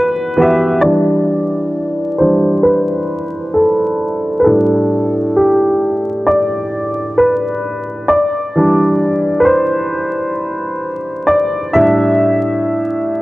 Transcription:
upright piano
Already playing: E3 B3 F#4 G4 B4 D5
0.36 E3 B3 F#4 G4
0.42 E5
0.81 E3 G3 D4 D5
2.18 E3 G3 D4 C5
2.63 B4
3.54 A4
4.40 B4
4.44 A2 G3 D4 A4
5.36 G4
6.27 D5
7.18 B4
8.08 D5
8.56 E3 G3 D4
9.40 B4
9.45 C5
11.27 D5
11.73 A2 G3 D4 E5

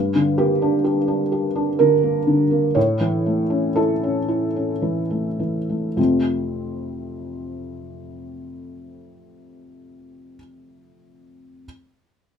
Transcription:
felt piano
Already playing: G2
0.15 D3
0.38 A#3 G4
0.62 D4
0.84 G4
1.08 D4
1.32 G4
1.55 D4
1.79 D3 A#4
2.03 A#3
2.27 D3
2.51 A#3
2.75 A2 C#5
3.01 E3
3.26 A3
3.50 C#4
3.76 E4 A4
4.03 C#4
4.28 E4
4.56 C#4
4.82 E3
5.10 A3
5.39 E3
5.70 A3
5.97 F2 C3 A3 C4 F4

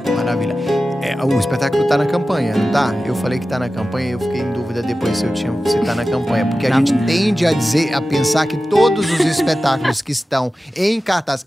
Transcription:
nylon-string guitar
0.04 C#3 F3 B3 D4 B4
0.66 C#3 G#4
1.29 C#3 B4
1.73 G#4
1.90 D3
2.34 F3
2.53 F#2 F#3 G#3 C4 F4
3.15 F#2
3.77 F#2
4.21 G#4
4.39 F#2
4.83 C4
5.01 F2 G#3 C4 D#4
5.05 C5
5.65 F2 G#4
6.06 G#4
6.27 A#2 F3 G#3 D4
6.88 A#2
7.51 D#3 A#3 D4 A#4
8.12 D#3 A4
8.75 D#3 G4
9.19 F4
9.37 D#3
9.80 F4

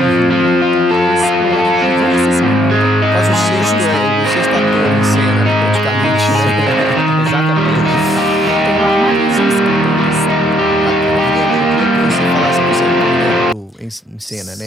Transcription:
overdriven electric guitar
Already playing: C4 F4 A4
0.00 F3
0.31 F3
0.62 F4
0.91 A4
1.23 F4
1.53 A4
1.82 C4
2.12 F3
2.42 G#2
2.71 G#3
3.02 D#4
3.33 G#4
3.63 D#4
3.94 G#4
4.25 C4
4.56 G#3
4.85 G#2
5.14 G#3
5.46 D#4
5.75 G#4
6.04 D#4
6.35 G#4
6.67 C4
6.97 D#3
7.27 D#3
7.57 G3
7.86 D#4
8.17 G4
8.47 D#4
8.78 G4
9.08 A#3
9.37 G3
9.68 D#3
9.98 G3
10.29 D#4
10.59 G4
10.88 D#4
11.19 G4
11.50 A#3
11.79 G3
12.10 F2 C3 F3 A3 C4 F4
12.41 F2 C3 F3 A3 C4 F4
12.70 F2 C3 F3 A3 C4 F4
13.00 F2 C3 F3 A3 C4 F4
13.30 F2 C3 F3 A3 C4 F4

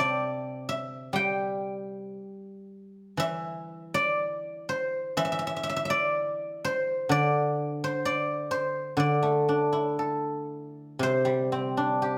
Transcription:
guzheng
Already playing: C3 G3 C5 E5 G5 A5 C6 D6
0.00 D5
0.69 E5
1.13 G3 G5
3.17 E3 E5
3.94 D5
4.69 C5
5.17 E3 E5
5.25 E5
5.32 E5
5.39 E5
5.47 E5
5.56 E5
5.63 E5
5.69 E5
5.76 E5
5.85 E5
5.90 D5
6.65 C5
7.09 D3 D5
7.84 C5
8.05 D5
8.51 C5
8.97 D3 D5
9.23 A3
9.49 D4
9.73 E4 C#5
9.93 C5
9.99 A4
10.99 C3 C5
11.25 G3
11.52 C4
11.77 D4
12.02 G4

